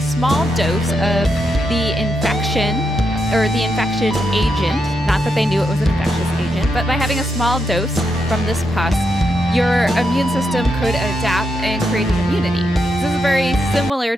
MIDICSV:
0, 0, Header, 1, 5, 480
1, 0, Start_track
1, 0, Tempo, 958466
1, 630, Time_signature, 4, 2, 24, 8
1, 6961, End_track
2, 0, Start_track
2, 0, Title_t, "Lead electric guitar"
2, 0, Program_c, 0, 29
2, 448, Note_on_c, 0, 74, 72
2, 624, Note_off_c, 0, 74, 0
2, 626, Note_on_c, 0, 76, 96
2, 1112, Note_on_c, 0, 79, 92
2, 1122, Note_off_c, 0, 76, 0
2, 1575, Note_off_c, 0, 79, 0
2, 1581, Note_on_c, 0, 79, 97
2, 2057, Note_on_c, 0, 83, 105
2, 2080, Note_off_c, 0, 79, 0
2, 2355, Note_on_c, 0, 81, 91
2, 2369, Note_off_c, 0, 83, 0
2, 3003, Note_off_c, 0, 81, 0
2, 4475, Note_on_c, 0, 79, 97
2, 4932, Note_off_c, 0, 79, 0
2, 4947, Note_on_c, 0, 83, 105
2, 5297, Note_off_c, 0, 83, 0
2, 5297, Note_on_c, 0, 81, 105
2, 5424, Note_off_c, 0, 81, 0
2, 5424, Note_on_c, 0, 81, 89
2, 6184, Note_off_c, 0, 81, 0
2, 6392, Note_on_c, 0, 79, 111
2, 6961, Note_off_c, 0, 79, 0
2, 6961, End_track
3, 0, Start_track
3, 0, Title_t, "Distorted electric guitar"
3, 0, Program_c, 1, 30
3, 0, Note_on_c, 1, 50, 107
3, 145, Note_off_c, 1, 50, 0
3, 145, Note_on_c, 1, 40, 111
3, 621, Note_off_c, 1, 40, 0
3, 627, Note_on_c, 1, 40, 108
3, 768, Note_off_c, 1, 40, 0
3, 773, Note_on_c, 1, 50, 106
3, 1490, Note_off_c, 1, 50, 0
3, 1493, Note_on_c, 1, 45, 97
3, 2061, Note_off_c, 1, 45, 0
3, 2063, Note_on_c, 1, 43, 111
3, 2206, Note_off_c, 1, 43, 0
3, 2215, Note_on_c, 1, 50, 101
3, 2931, Note_off_c, 1, 50, 0
3, 2933, Note_on_c, 1, 40, 100
3, 3315, Note_off_c, 1, 40, 0
3, 3320, Note_on_c, 1, 50, 100
3, 3980, Note_off_c, 1, 50, 0
3, 3985, Note_on_c, 1, 40, 108
3, 4460, Note_off_c, 1, 40, 0
3, 4462, Note_on_c, 1, 43, 106
3, 4605, Note_off_c, 1, 43, 0
3, 4608, Note_on_c, 1, 41, 93
3, 5327, Note_off_c, 1, 41, 0
3, 5333, Note_on_c, 1, 48, 92
3, 5901, Note_off_c, 1, 48, 0
3, 5909, Note_on_c, 1, 45, 107
3, 6059, Note_off_c, 1, 45, 0
3, 6059, Note_on_c, 1, 53, 106
3, 6774, Note_off_c, 1, 53, 0
3, 6775, Note_on_c, 1, 43, 96
3, 6961, Note_off_c, 1, 43, 0
3, 6961, End_track
4, 0, Start_track
4, 0, Title_t, "Picked electric bass"
4, 0, Program_c, 2, 34
4, 0, Note_on_c, 2, 38, 92
4, 128, Note_off_c, 2, 38, 0
4, 151, Note_on_c, 2, 28, 93
4, 610, Note_off_c, 2, 28, 0
4, 627, Note_on_c, 2, 28, 96
4, 767, Note_off_c, 2, 28, 0
4, 776, Note_on_c, 2, 38, 94
4, 1477, Note_off_c, 2, 38, 0
4, 1495, Note_on_c, 2, 33, 90
4, 2048, Note_off_c, 2, 33, 0
4, 2071, Note_on_c, 2, 31, 96
4, 2208, Note_off_c, 2, 31, 0
4, 2218, Note_on_c, 2, 38, 90
4, 2917, Note_off_c, 2, 38, 0
4, 2936, Note_on_c, 2, 28, 89
4, 3305, Note_off_c, 2, 28, 0
4, 3323, Note_on_c, 2, 38, 88
4, 3967, Note_off_c, 2, 38, 0
4, 3985, Note_on_c, 2, 28, 94
4, 4447, Note_off_c, 2, 28, 0
4, 4464, Note_on_c, 2, 31, 95
4, 4604, Note_off_c, 2, 31, 0
4, 4613, Note_on_c, 2, 29, 100
4, 5315, Note_off_c, 2, 29, 0
4, 5335, Note_on_c, 2, 36, 86
4, 5888, Note_off_c, 2, 36, 0
4, 5911, Note_on_c, 2, 33, 89
4, 6048, Note_off_c, 2, 33, 0
4, 6056, Note_on_c, 2, 41, 90
4, 6757, Note_off_c, 2, 41, 0
4, 6780, Note_on_c, 2, 31, 92
4, 6961, Note_off_c, 2, 31, 0
4, 6961, End_track
5, 0, Start_track
5, 0, Title_t, "Drums"
5, 145, Note_on_c, 9, 46, 54
5, 156, Note_on_c, 9, 38, 110
5, 195, Note_off_c, 9, 46, 0
5, 206, Note_off_c, 9, 38, 0
5, 306, Note_on_c, 9, 38, 33
5, 356, Note_off_c, 9, 38, 0
5, 626, Note_on_c, 9, 36, 106
5, 627, Note_on_c, 9, 46, 60
5, 676, Note_off_c, 9, 36, 0
5, 677, Note_off_c, 9, 46, 0
5, 776, Note_on_c, 9, 36, 98
5, 826, Note_off_c, 9, 36, 0
5, 1108, Note_on_c, 9, 46, 53
5, 1119, Note_on_c, 9, 38, 106
5, 1158, Note_off_c, 9, 46, 0
5, 1169, Note_off_c, 9, 38, 0
5, 1496, Note_on_c, 9, 36, 110
5, 1547, Note_off_c, 9, 36, 0
5, 1589, Note_on_c, 9, 46, 55
5, 1639, Note_off_c, 9, 46, 0
5, 2070, Note_on_c, 9, 46, 56
5, 2080, Note_on_c, 9, 38, 108
5, 2120, Note_off_c, 9, 46, 0
5, 2130, Note_off_c, 9, 38, 0
5, 2217, Note_on_c, 9, 36, 100
5, 2267, Note_off_c, 9, 36, 0
5, 2548, Note_on_c, 9, 36, 111
5, 2552, Note_on_c, 9, 46, 61
5, 2598, Note_off_c, 9, 36, 0
5, 2602, Note_off_c, 9, 46, 0
5, 2934, Note_on_c, 9, 36, 114
5, 2985, Note_off_c, 9, 36, 0
5, 3027, Note_on_c, 9, 46, 58
5, 3037, Note_on_c, 9, 38, 100
5, 3077, Note_off_c, 9, 46, 0
5, 3087, Note_off_c, 9, 38, 0
5, 3323, Note_on_c, 9, 36, 105
5, 3373, Note_off_c, 9, 36, 0
5, 3506, Note_on_c, 9, 46, 62
5, 3556, Note_off_c, 9, 46, 0
5, 3982, Note_on_c, 9, 46, 55
5, 3992, Note_on_c, 9, 38, 101
5, 4032, Note_off_c, 9, 46, 0
5, 4042, Note_off_c, 9, 38, 0
5, 4145, Note_on_c, 9, 38, 33
5, 4195, Note_off_c, 9, 38, 0
5, 4465, Note_on_c, 9, 36, 105
5, 4467, Note_on_c, 9, 46, 61
5, 4515, Note_off_c, 9, 36, 0
5, 4517, Note_off_c, 9, 46, 0
5, 4613, Note_on_c, 9, 36, 105
5, 4663, Note_off_c, 9, 36, 0
5, 4942, Note_on_c, 9, 46, 53
5, 4953, Note_on_c, 9, 38, 114
5, 4992, Note_off_c, 9, 46, 0
5, 5003, Note_off_c, 9, 38, 0
5, 5335, Note_on_c, 9, 36, 104
5, 5385, Note_off_c, 9, 36, 0
5, 5429, Note_on_c, 9, 46, 55
5, 5480, Note_off_c, 9, 46, 0
5, 5908, Note_on_c, 9, 46, 57
5, 5919, Note_on_c, 9, 38, 112
5, 5958, Note_off_c, 9, 46, 0
5, 5969, Note_off_c, 9, 38, 0
5, 6057, Note_on_c, 9, 36, 104
5, 6070, Note_on_c, 9, 38, 32
5, 6107, Note_off_c, 9, 36, 0
5, 6120, Note_off_c, 9, 38, 0
5, 6390, Note_on_c, 9, 36, 104
5, 6392, Note_on_c, 9, 46, 60
5, 6440, Note_off_c, 9, 36, 0
5, 6442, Note_off_c, 9, 46, 0
5, 6779, Note_on_c, 9, 36, 104
5, 6829, Note_off_c, 9, 36, 0
5, 6870, Note_on_c, 9, 46, 59
5, 6880, Note_on_c, 9, 38, 102
5, 6920, Note_off_c, 9, 46, 0
5, 6930, Note_off_c, 9, 38, 0
5, 6961, End_track
0, 0, End_of_file